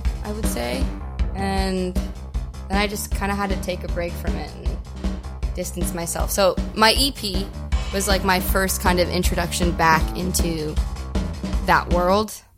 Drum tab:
CC |----------------|----------------|----------------|----------------|
HH |xxxxxxxx--------|x-x-x-x-x-x-x-x-|x-x-x-x-x-x-x-x-|x-x-x-x-x-x-x-x-|
SD |----o--oo-------|----o-------o---|---oo-----o-o---|---oo-------o---|
T2 |------------o---|----------------|----------------|----------------|
FT |--------------o-|----------------|----------------|----------------|
BD |o---o---o---o---|o---o---o---o---|o---o---o---o---|o---o---o---o---|

CC |----------------|x---------------|----------------|----------------|
HH |x-x-x-x-x-x-x-x-|-xx-xxxxxxx-xxx-|xxxxx-x-x-xxxxxx|xxx-xxxxxxx-xxx-|
SD |----o-------o---|----o--o----o---|----o--o----o---|----o--o----o---|
T2 |----------------|----------------|----------------|----------------|
FT |----------------|----------------|----------------|----------------|
BD |o---o---o---o---|o---o---o---o---|o---o---o---o---|o---o---o---o---|